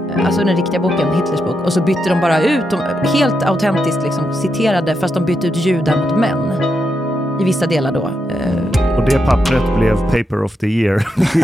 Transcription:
Already playing: F3 G#3 C4 G4 G#4 D#5 G5
0.15 F3 C4 F4 G4 G#4
0.20 A#4
0.87 F3 C4 G4 G#4
0.91 D5
0.98 D#5
1.96 A#5
2.08 G#5
2.32 F5
2.80 D#5
3.02 C#3 G#3 B3 C#4 E4 B4
3.06 D#5
3.73 C#3 C#4 E4 B4
3.77 D#5
5.87 C#3 C#4 E4 B4
5.92 D#5
6.59 C#3 C#4 E4 B4
6.63 D#5
8.73 F1 F3 G#3 C4 G4 G#4 G5, kick, closed hi-hat
8.77 D#5
9.10 C2 G#3 D#4 G4, closed hi-hat
9.31 F1, kick
9.44 F1 F3 C4 G4 G#4, clap, closed hi-hat
9.49 B4
9.55 C5

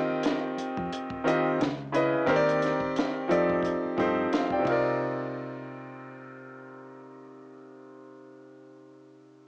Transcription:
Already playing: D#3 C4 F4 G4 D#5
0.10 muted fretless electric bass stroke
0.23 snare, closed hi-hat
0.57 muted fretless electric bass stroke, closed hi-hat
0.77 F2, kick
0.92 closed hi-hat
1.10 kick
1.24 D#3 C4 F4 G4 D#5, closed hi-hat
1.60 C#2, snare, closed hi-hat
1.92 C#3 C#4 E4 B4 D#5, closed hi-hat
2.26 D#2 D#3 C4 G4 A#4 C5, kick, closed hi-hat
2.36 D5
2.49 closed hi-hat
2.62 snare, closed hi-hat
2.80 muted fretless electric bass stroke, kick
2.96 snare, closed hi-hat
3.28 F2 F3 C4 D#4 G4 A4 D5, closed hi-hat
3.50 kick
3.63 kick, closed hi-hat
3.85 muted fretless electric bass stroke
3.97 G2 F3 C4 D#4 G4 A4 C5, kick, closed hi-hat
4.33 C5 F5, snare, closed hi-hat
4.50 D5 G5, kick
4.59 C3 C4
4.64 C2 D#4 F4, kick, ride
4.70 A#4 D5

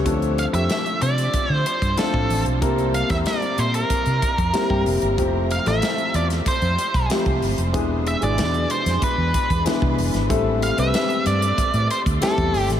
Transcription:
0.05 D2 F3 A3 C4 D4 A4, kick, closed hi-hat
0.22 closed hi-hat
0.38 F5, closed hi-hat
0.53 F2 F3 A3 C4 D4 G4 E5, closed hi-hat
0.70 snare, closed hi-hat
0.86 closed hi-hat
1.02 C3 D5, closed hi-hat
1.18 closed hi-hat
1.34 muted fingered electric bass stroke, kick, closed hi-hat
1.50 D3 C5
1.66 C5, closed hi-hat
1.82 G2, kick, closed hi-hat
1.97 F3 A3 C4 D4 F4 A4, snare, closed hi-hat
2.14 A2, kick
2.30 A1, open hi-hat
2.46 B1, closed hi-hat
2.61 C2 G3 A#3 C4 E4 A#4, kick, closed hi-hat
2.78 closed hi-hat
2.94 F5, closed hi-hat
3.09 E2 G3 A#3 C4 E4 A#4 E5, kick, snare, closed hi-hat
3.26 D5, snare, closed hi-hat
3.42 closed hi-hat
3.58 A#2 C5, closed hi-hat
3.74 A#4, closed hi-hat
3.90 muted fingered electric bass stroke, kick, closed hi-hat
4.06 C3, closed hi-hat
4.22 kick, closed hi-hat
4.38 F2, kick, closed hi-hat
4.53 G3 A#3 C4 E4 A#4 A#5, snare, closed hi-hat
4.70 G2 G5, kick
4.86 F1 E5, open hi-hat
5.02 G1, closed hi-hat
5.17 F1 F3 A3 C4 E4 G4, kick, closed hi-hat
5.51 F5, closed hi-hat
5.65 A1 A3 C4 E4 F4 A4 E5, snare, closed hi-hat
5.82 snare, closed hi-hat
5.98 closed hi-hat
6.14 E2 D5, closed hi-hat
6.30 snare, closed hi-hat
6.46 C5, muted fingered electric bass stroke, kick, closed hi-hat
6.62 F2, closed hi-hat
6.78 closed hi-hat
6.94 B1, kick, closed hi-hat
7.09 F3 A3 C4 E4 G4, snare, closed hi-hat
7.26 C2, kick, closed hi-hat
7.42 G1, open hi-hat
7.58 F1, closed hi-hat
7.73 E1 E3 G#3 B3 D4 G#4, kick, closed hi-hat
8.07 E5, closed hi-hat
8.21 G#1 B2 E3 G#3 D4 G#4 D5, closed hi-hat
8.38 E2, snare, closed hi-hat
8.54 closed hi-hat
8.70 C5, closed hi-hat
8.86 F2, snare, closed hi-hat
9.02 B4, muted fingered electric bass stroke, kick, closed hi-hat
9.18 E2
9.34 kick, closed hi-hat
9.50 E2, kick, closed hi-hat
9.65 E3 G#3 B3 D4 E4, snare, closed hi-hat
9.82 C2, kick
9.98 F1, open hi-hat
10.14 G#1, snare, closed hi-hat
10.29 A1 G3 A3 C4 E4 A4, kick, closed hi-hat
10.62 F5, closed hi-hat
10.77 C2 G3 A3 C4 E4 B4 E5, closed hi-hat
10.94 snare, closed hi-hat
11.10 closed hi-hat
11.26 G2 D5, closed hi-hat
11.42 closed hi-hat
11.58 muted fingered electric bass stroke, kick, closed hi-hat
11.74 A2, closed hi-hat
11.91 C5, closed hi-hat
12.06 D2, kick, closed hi-hat
12.21 G3 A3 C4 E4 A4, snare, closed hi-hat
12.38 E2, kick, closed hi-hat
12.54 G1, open hi-hat
12.70 A1, snare, closed hi-hat

